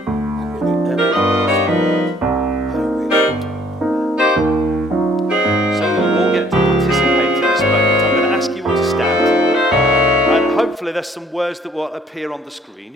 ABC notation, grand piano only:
X:1
M:4/4
L:1/8
Q:"Swing" 1/4=112
K:Dblyd
V:1 name="Grand piano"
=D,,2 [F,C=D] z [G,,=B,]2 [F,G,B,^D] z | [C,,C,]2 [B,CE] z G,,,2 [B,CE] z | [E,,E,]2 [_G,DEF] z A,,2 [G,A,B,CF] z | [D,,F,]2 [CDF] z A,,,2 [CDF] z |
F,,2 [=A,DEF] z C,,2 [A,DEF] z |]